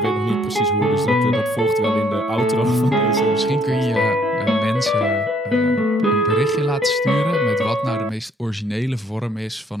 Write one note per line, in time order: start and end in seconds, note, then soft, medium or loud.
0.00 0.24 C#3 medium
0.05 0.55 F#4 loud
0.30 0.76 G#3 medium
0.56 0.81 G#4 loud
0.81 1.07 C#3 medium
0.81 1.07 A4 loud
1.07 1.33 B2 medium
1.07 1.33 B4 loud
1.32 1.80 A2 medium
1.32 1.58 C#5 loud
1.59 1.84 A4 medium
1.84 2.32 A3 medium
1.84 2.37 C#5 loud
2.12 2.92 E4 medium
2.38 2.65 A2 medium
2.38 2.91 A4 medium
2.64 2.91 B2 medium
2.91 3.38 C#3 medium
2.91 3.44 G#3 medium
2.91 4.46 C#4 medium
2.91 3.70 E4 medium
2.91 3.17 G#4 loud
3.17 3.96 A4 loud
3.70 4.22 E4 soft
3.95 4.43 G#2 medium
3.95 4.47 B4 loud
4.22 4.75 E4 medium
4.47 4.95 A3 medium
4.47 4.86 C#5 loud
4.75 5.26 B4 soft
4.86 5.01 D5 loud
5.01 5.47 E4 medium
5.01 6.04 E5 loud
5.27 5.50 B4 medium
5.51 5.77 B3 medium
5.51 6.03 B4 loud
5.78 6.03 A3 medium
6.03 6.50 G#3 medium
6.03 6.54 E4 medium
6.03 6.82 G#4 loud
6.30 6.82 A4 loud
6.54 7.02 E4 medium
6.82 7.32 B4 loud
7.06 7.54 G#3 medium
7.06 7.59 C#5 loud
7.33 7.60 B4 loud
7.60 8.08 A2 medium
7.60 8.09 C#5 loud
7.87 8.09 E4 medium